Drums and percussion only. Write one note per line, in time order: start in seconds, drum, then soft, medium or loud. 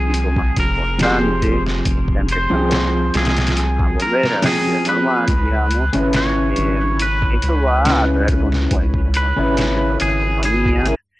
0.14 closed hi-hat medium
0.36 kick medium
0.56 kick medium
0.56 closed hi-hat medium
0.99 snare loud
0.99 closed hi-hat medium
1.42 kick medium
1.42 closed hi-hat medium
1.67 snare soft
1.85 kick loud
1.85 closed hi-hat medium
2.08 kick medium
2.28 closed hi-hat medium
2.71 snare loud
2.71 closed hi-hat medium
3.14 snare medium
3.14 closed hi-hat medium
3.25 snare medium
3.25 closed hi-hat medium
3.37 snare medium
3.37 closed hi-hat medium
3.47 snare medium
3.47 closed hi-hat medium
3.57 closed hi-hat medium
3.79 kick medium
4.00 closed hi-hat medium
4.23 snare soft
4.42 snare loud
4.42 open hi-hat medium
4.85 closed hi-hat medium
5.28 kick loud
5.28 closed hi-hat medium
5.71 closed hi-hat medium
5.93 closed hi-hat soft
6.13 snare loud
6.13 closed hi-hat medium
6.56 closed hi-hat medium
6.99 closed hi-hat medium
7.22 kick medium
7.42 closed hi-hat medium
7.85 snare loud
7.85 closed hi-hat medium
8.28 kick medium
8.28 closed hi-hat medium
8.52 snare soft
8.71 kick loud
8.71 closed hi-hat medium
8.94 kick medium
9.14 closed hi-hat medium
9.57 snare loud
9.57 closed hi-hat medium
10.00 closed hi-hat medium
10.43 closed hi-hat medium
10.65 kick medium
10.86 closed hi-hat medium